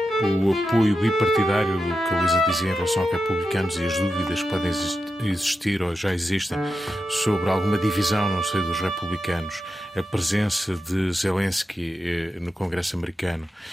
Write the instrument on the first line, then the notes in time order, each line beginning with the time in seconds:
viola
0.11 A4
0.23 G4
0.52 F4
0.66 E4
0.79 F4
0.94 G#4
1.07 A4
1.35 G4
1.78 F4
1.90 E4
2.20 E5
2.48 D5
2.66 C5
2.80 A#4
3.13 A4
3.46 G4
3.63 A4
3.78 C#5
4.12 D4 D5
6.51 D3
6.75 A4 D5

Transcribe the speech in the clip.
o apoio bipartidário que a Luísa dizia em relação aos republicanos e as dúvidas que podem existir ou já existem sobre alguma divisão no seio dos republicanos, a presença de Zelensky eh, no Congresso americano